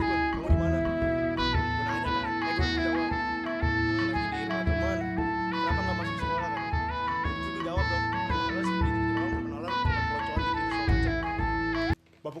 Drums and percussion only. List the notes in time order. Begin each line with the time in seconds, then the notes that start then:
0.17 bodhran
0.33 bodhran
0.49 bodhran
0.85 bodhran
1.02 bodhran
1.11 bodhran
1.21 bodhran
1.37 bodhran
1.54 bodhran
1.89 bodhran
2.06 bodhran
2.42 bodhran
2.59 bodhran
2.95 bodhran
3.11 bodhran
3.46 bodhran
3.63 bodhran
3.99 bodhran
4.16 bodhran
4.51 bodhran
4.67 bodhran
5.18 bodhran
5.53 bodhran
5.70 bodhran
6.22 bodhran
6.57 bodhran
6.73 bodhran
7.08 bodhran
7.25 bodhran
7.60 bodhran
7.77 bodhran
8.13 bodhran
8.30 bodhran
8.64 bodhran
8.81 bodhran
9.17 bodhran
9.32 bodhran
9.68 bodhran
9.85 bodhran
10.19 bodhran
10.37 bodhran
10.71 bodhran
10.87 bodhran
11.23 bodhran
11.39 bodhran
11.75 bodhran
11.90 bodhran